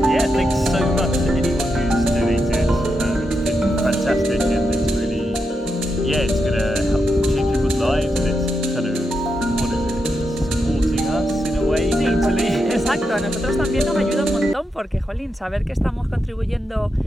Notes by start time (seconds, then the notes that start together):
Already playing: C4 G5
0.03 C4 A5, maracas
0.19 D#5, maracas
0.34 G4 C5 G5
0.50 maracas
0.66 F3 C5 F5, maracas
0.81 F3 D5
0.97 A#4, maracas
1.13 C4 C5, maracas
1.28 C4 F4
1.44 F4, maracas
1.60 F5, maracas
1.75 A#3 F5
1.90 A#3 G5, maracas
2.06 D5, maracas
2.21 F4 A#4 F5
2.38 maracas
2.53 D#3 A#4 D#5, maracas
2.69 D#3 C5
2.85 A4, maracas
3.00 A#3 A#4, maracas
3.15 A#3 D#4
3.31 D#4, maracas
3.46 D5, maracas
3.62 G3 D5
3.78 G3 D#5, maracas
3.93 A#4, maracas
4.09 D4 G4 D5
4.25 maracas
4.40 A#3 C5 F5, maracas
4.56 F5
4.73 maracas
4.87 F4, maracas
5.03 A#4
5.19 A#4
5.34 F5, maracas
5.50 C5
5.66 F3, maracas
5.82 maracas
5.98 F4 G4
6.13 maracas
6.29 G3 D5, maracas
6.45 D5
6.59 maracas
6.75 D4, maracas
6.92 G4
7.07 G4, maracas
7.23 C6, maracas
7.38 G5
7.53 C4, maracas
7.70 maracas
7.85 C5 D5
8.01 maracas
8.16 F3 C5, maracas
8.32 C5
8.48 maracas
8.63 C4, maracas
8.79 F4
8.94 F4, maracas
9.11 A#5, maracas
9.26 F5
9.41 A#3, maracas
9.58 maracas
9.73 A#4 C5
9.89 maracas
10.05 D#3 A#4, maracas
10.21 A#4
10.37 maracas
10.51 A#3, maracas
10.68 D#4
10.82 D#4, maracas
10.98 G5, maracas
11.14 D5
11.29 G3, maracas
11.45 maracas
11.61 G4 A4
11.77 maracas
11.91 A#3 F5, maracas
12.07 A#3 F5
12.23 G5, maracas
12.38 F4 F5, maracas
12.54 F4 A#4
12.70 A#4, maracas
12.85 F5, maracas
13.01 F3 C5
13.16 F3, maracas
13.32 maracas
13.48 C4 F4 G4
13.65 maracas
13.79 G3 D5, maracas
13.95 G3 D5
14.11 D#4, maracas
14.27 D4 D5, maracas
14.42 D4 G4